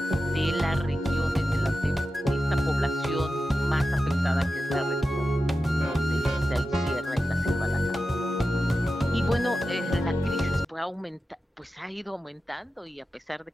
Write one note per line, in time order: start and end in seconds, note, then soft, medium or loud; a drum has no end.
0.00 0.14 A#4 medium
0.00 0.46 F#6 loud
0.11 0.48 F#1 loud
0.11 2.22 F#3 medium
0.11 2.23 C#4 medium
0.11 2.24 F4 medium
0.11 cajon bass loud
0.16 2.25 A#4 medium
0.45 0.79 F6 loud
0.60 0.93 F#1 loud
0.60 cajon slap loud
0.74 cajon bass medium
0.91 cajon slap soft
1.05 1.28 F1 loud
1.05 1.34 F6 loud
1.05 cajon slap medium
1.22 cajon slap soft
1.35 1.70 G#1 medium
1.35 1.69 F6 loud
1.35 cajon bass loud
1.52 cajon bass medium
1.66 1.97 F#6 loud
1.66 cajon slap loud
1.82 1.93 F#1 medium
1.82 cajon slap soft
1.97 2.04 F#6 loud
1.97 cajon bass loud
1.97 cajon slap loud
2.13 2.20 G#6 loud
2.13 cajon slap soft
2.25 2.85 C#2 loud
2.25 4.67 C#3 medium
2.25 4.68 C#4 medium
2.25 4.69 F4 medium
2.25 3.08 F6 loud
2.25 cajon slap loud
2.30 4.70 G#4 medium
2.58 cajon bass loud
3.04 3.52 D#6 loud
3.04 cajon slap loud
3.19 cajon bass medium
3.36 cajon slap soft
3.50 4.11 C#2 medium
3.50 3.83 F6 loud
3.50 cajon slap medium
3.67 cajon slap soft
3.80 4.00 G#6 loud
3.80 cajon bass loud
3.97 4.13 D#6 loud
3.97 cajon bass medium
4.11 4.46 F2 medium
4.11 4.44 F6 loud
4.11 cajon slap loud
4.41 4.75 G#6 loud
4.41 cajon bass loud
4.41 cajon slap loud
4.58 cajon slap soft
4.70 7.12 C#3 medium
4.70 7.13 C#4 medium
4.70 7.14 F4 medium
4.70 5.03 F6 loud
4.70 cajon slap loud
4.75 4.81 F#4 medium
4.81 7.18 G#4 medium
4.89 cajon slap soft
5.03 5.50 C#2 loud
5.03 5.36 C#6 loud
5.03 cajon bass loud
5.32 cajon slap soft
5.49 5.83 D#2 medium
5.49 cajon bass medium
5.49 cajon slap loud
5.64 5.93 F6 loud
5.64 cajon bass loud
5.81 5.93 F3 medium
5.81 5.93 G#3 medium
5.81 5.93 C#4 medium
5.81 5.93 F4 medium
5.94 6.17 D#2 loud
5.94 6.52 F6 loud
5.94 cajon slap medium
6.12 cajon slap soft
6.25 6.60 C#2 loud
6.25 6.36 F3 loud
6.25 6.36 G#3 loud
6.25 6.36 C#4 loud
6.25 6.36 F4 loud
6.25 cajon bass loud
6.42 cajon bass medium
6.56 6.64 F6 loud
6.56 cajon bass medium
6.56 cajon slap medium
6.72 6.83 F2 medium
6.72 6.92 G#3 loud
6.72 6.92 C#4 medium
6.72 6.92 F4 medium
6.72 6.92 G#4 loud
6.72 cajon slap soft
6.86 7.03 F6 loud
6.86 cajon bass loud
6.86 cajon slap loud
7.03 7.17 G#6 loud
7.03 cajon slap soft
7.17 7.40 F1 medium
7.17 7.98 F#6 loud
7.17 cajon slap loud
7.35 cajon slap soft
7.45 7.83 F#1 loud
7.45 10.65 C#3 medium
7.45 9.87 F#3 medium
7.45 10.65 F#3 medium
7.45 10.65 A#3 medium
7.45 9.88 C#4 medium
7.45 10.65 C#4 medium
7.45 9.89 F4 medium
7.45 cajon bass loud
7.50 9.90 A#4 medium
7.94 8.42 D#6 loud
7.94 cajon slap loud
8.09 cajon bass medium
8.25 cajon slap soft
8.40 8.85 A#1 loud
8.40 8.73 F6 loud
8.40 cajon slap loud
8.57 cajon slap soft
8.70 8.90 F#6 loud
8.70 cajon bass loud
8.87 9.03 D#6 medium
8.87 cajon bass medium
9.01 9.36 F1 loud
9.01 9.32 F6 loud
9.01 cajon slap loud
9.17 cajon slap soft
9.31 9.65 G#6 loud
9.31 cajon bass loud
9.31 cajon slap loud
9.48 cajon slap soft
9.61 9.97 F#6 loud
9.61 cajon slap loud
9.79 cajon slap soft
9.90 10.28 F#1 loud
9.90 10.65 F#3 medium
9.90 10.65 C#4 medium
9.90 10.65 F4 medium
9.90 cajon bass loud
9.95 10.01 A4 medium
10.02 10.65 A#4 medium
10.09 cajon slap soft
10.24 10.65 F6 loud
10.39 10.65 F#1 loud
10.39 cajon slap loud
10.54 cajon bass medium